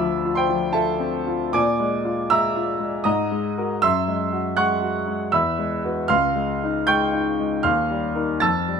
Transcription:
grand piano
Already playing: D2 F4 D5 E5 A5 B5 D6 E6
0.00 F3
0.25 F4
0.35 C5 G5 C6
0.49 F3
0.73 F4 A4 E5 A5
0.99 C4
1.27 F4
1.53 A#2 D5 G#5 D6
1.80 G#3
2.05 F4
2.30 G#3 E5 A#5 E6
2.56 F4
2.79 G#3
3.04 G#2 D#5 A#5 D#6
3.32 G#3
3.58 F#4 A#4
3.82 F#2 E5 C6 E6
4.08 G#3
4.33 F#4
4.57 G#3 F#5 C#6 F#6
4.82 F#4
5.08 G#3
5.32 E2 E5 B5 E6
5.59 G#3
5.84 F#4 B4
6.08 C#2 F5 C6 F6
6.36 G#3
6.64 D#4
6.87 G#3 G5 C#6 G6
7.13 D#4
7.40 G#3
7.63 D#2 F5 C6 F6
7.90 G3
8.15 D#4 A#4
8.40 F2 A5 E6 A6
8.68 G3

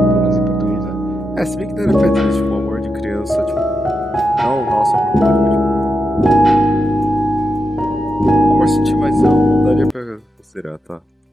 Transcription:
grand piano
Already playing: B1 G#3 C#4 D#4 B4 D#5
1.86 C#2 G#3 C#4
1.91 E4 A#4 C#5
3.30 D#5
3.57 E5
3.85 F#5
4.14 G#5
4.39 A#5
4.67 G#5
4.94 F#5
5.14 C#2 G#3 C#4
5.19 E4 A#4 E5
6.17 G#1 B3 C#4
6.23 F#4 A#4 G#5
7.78 A#5
8.20 G#1 B3 C#4
8.25 F#4 A#4 G#5
9.16 G#1 B3
9.21 C#4 F#4 A#4 F#5

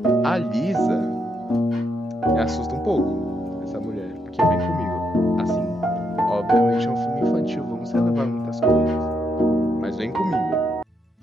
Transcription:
felt piano
0.04 A#2 F#4 D#5
0.75 F#3 D#4 F#5
0.79 A#3
1.50 A#2
2.23 D#2 C#5 F#5
2.97 F#3 C#4 D#4
4.39 F2 D#5 A5
5.15 F3 A3 D#4
5.49 D#5
5.83 F5
6.18 A5
6.49 A#2 A#4 F#5
7.21 F#3 A#3 D#4
7.94 A#2
8.62 F#4 D#5
8.67 D#2
9.39 F#3 A#3 D#4
10.15 A#5
10.32 F#5
10.52 D#5

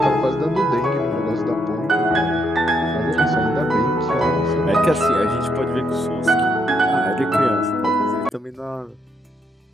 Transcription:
grand piano
0.02 C#2 G#4 G#5
0.17 E3
0.30 G#4
0.44 E4
0.56 B4 B5
0.71 E3
0.84 G#4 C#5 C#6
0.98 E4
1.12 G#2
1.25 E3
1.38 G#4
1.50 E4
1.78 E3
1.90 G#4 F#5 F#6
2.03 E4
2.10 E2
2.15 G#5 G#6
2.30 E3
2.43 G#4
2.56 B3 A5 A6
2.68 G#5 G#6
2.82 E3
2.94 G#4
3.07 B3
3.18 D#2 F#5 F#6
3.32 F#3
3.45 A4
3.59 B3
3.70 B4 B5
3.84 F#3
3.97 A4
4.09 B3 C#5 C#6
4.21 E2 B4 B5
4.36 G#3
4.48 G#4
4.63 B3
4.74 D#5 D#6
4.89 G#3
5.01 G#4 E5 E6
5.13 B3
5.26 B2
5.39 G#3
5.52 G#4
5.64 B3
5.91 G#3
6.04 G#4
6.16 B3
6.25 A2 F#5 F#6
6.42 F#3
6.55 A4
6.68 C#4 G#5 G#6
6.79 F#5 F#6
6.93 F#3
7.07 A4
7.20 C#4
7.32 G#2 E5 E6
7.47 G#3
7.60 E4
7.72 B3
7.84 B4 B5
8.00 G#3
8.12 E4
8.25 C#6

